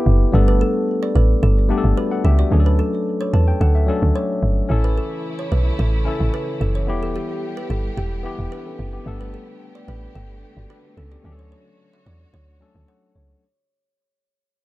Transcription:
Already playing: tine electric piano B3 E4 G4
0.06 log drum bass F#1
0.32 log drum bass G1, tine electric piano G3 A3 B3 D4 A4
0.48 kalimba B4
0.61 kalimba A4
1.03 kalimba D5
1.15 log drum bass A1, kalimba B4
1.43 log drum bass G1, kalimba A4
1.69 tine electric piano G3 A3 B3 D4 G4
1.78 tine electric piano A4
1.84 log drum bass G1
1.97 tine electric piano F#4 D5, kalimba B4
2.11 tine electric piano A4 F#5
2.24 log drum bass C#2, tine electric piano G4 E5, kalimba A4
2.39 tine electric piano F#4 D5, kalimba D5
2.51 log drum bass D2, tine electric piano F#3 A3 C#4 D4 G#4
2.60 tine electric piano A4
2.66 kalimba B4
2.79 kalimba A4
3.21 kalimba C#5
3.33 log drum bass E2, kalimba B4, tine electric piano A5
3.48 tine electric piano G5
3.61 log drum bass D2, kalimba A4, tine electric piano F#5
3.75 tine electric piano E5
3.87 tine electric piano F#3 A3 C#4 D4 A4 D5
4.02 log drum bass D2
4.15 tine electric piano C#5, kalimba C#5
4.43 log drum bass G1
4.69 log drum bass A1, string section C#3 E3 A3 E4, tine electric piano C#4 E4 A4
4.84 kalimba B4
4.98 kalimba A4
5.39 kalimba C#5
5.52 log drum bass B1, kalimba B4
5.79 log drum bass A1, kalimba A4
6.05 tine electric piano C#4 E4 A4
6.20 log drum bass A1
6.34 kalimba B4
6.61 log drum bass F#1, kalimba A4
6.75 kalimba C#5
6.87 log drum bass E1, string section G3 B3 G4, tine electric piano B3 E4 G4
7.03 kalimba A4
7.16 kalimba G4
7.57 kalimba B4
7.70 log drum bass G1, kalimba A4
7.97 log drum bass E1, kalimba G4
8.23 tine electric piano B3 E4 G4
8.39 log drum bass E1
8.52 tine electric piano D4 B4, kalimba B4
8.66 tine electric piano C#4 A4
8.79 log drum bass F#1
8.93 tine electric piano B3 G4
9.05 log drum bass G1, string section D3 A3 G4, tine electric piano G3 A3 B3 D4 A4
9.21 kalimba B4
9.34 kalimba A4
9.75 kalimba D5
9.88 log drum bass A1, kalimba B4
10.15 log drum bass G1, kalimba A4
10.57 log drum bass G1, tine electric piano F#4 D5
10.70 tine electric piano D4 B4, kalimba B4
10.97 log drum bass C#2, tine electric piano C#4 A4, kalimba A4
11.11 tine electric piano B3 G4, kalimba D5
11.23 log drum bass D2, tine electric piano F#3 A3 C#4 D4 G4, string section F#4 C#5
11.32 tine electric piano A4
11.39 kalimba C#5
11.52 kalimba C#5
11.93 kalimba E5
12.06 log drum bass E2, kalimba D5
12.34 log drum bass D2, kalimba C#5
12.60 tine electric piano F#3 A3 C#4 D4 A4 A5
12.75 log drum bass D2
12.88 kalimba C#5, tine electric piano F#5
13.15 log drum bass C#2, tine electric piano C#5

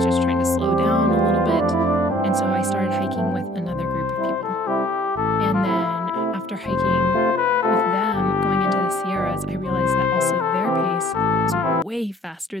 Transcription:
Already playing: tuba F2, trombone F3, french horn C4, trumpet C5
0.59 tuba E2, trombone G3, french horn C4, flugelhorn G4, trumpet C5
1.08 french horn B3, flugelhorn F4
1.46 flugelhorn E4
1.58 tuba F2, trombone F3, french horn A3, flugelhorn D4, trumpet D5
1.71 flugelhorn E4
1.84 flugelhorn D4
2.10 tuba G2, trombone E3, flugelhorn C4, french horn C4, trumpet G5
2.63 trombone G3
2.89 trombone E3
3.15 tuba G2, trombone A3, french horn B3, trumpet G5
3.42 trombone G3
3.67 tuba C2, trumpet C5
4.17 trombone C3, french horn G3, flugelhorn E4
4.43 trumpet A4
4.67 trombone C3, french horn G3, flugelhorn E4, trumpet G4
5.17 tuba A1, trumpet A4
5.54 trumpet F4
5.65 trombone C3, french horn A3, trumpet E4, flugelhorn E4
6.14 trombone C3, french horn A3, flugelhorn E4
6.64 tuba F1, trumpet C5
7.14 trombone C3, french horn A3, flugelhorn F4
7.37 trumpet B4
7.63 trombone C3, french horn A3, flugelhorn F4, trumpet A4
8.14 tuba G1, trumpet G4
8.63 trombone C3, french horn G3, flugelhorn D4
9.14 tuba G1, trombone B2, french horn G3, flugelhorn D4
9.66 tuba C2, trumpet C5
10.15 trombone C3, french horn E3, flugelhorn C4
10.41 trumpet A4
10.65 trombone C3, french horn E3, flugelhorn C4, trumpet G4
11.14 tuba A1, trumpet A4
11.52 trumpet F4
11.63 trombone C3, french horn E3, flugelhorn C4, trumpet E4

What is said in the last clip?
just trying to slow down a little bit. And so I started hiking with another group of people. And then after hiking with them going into the Sierras, I realized that also their pace was way faster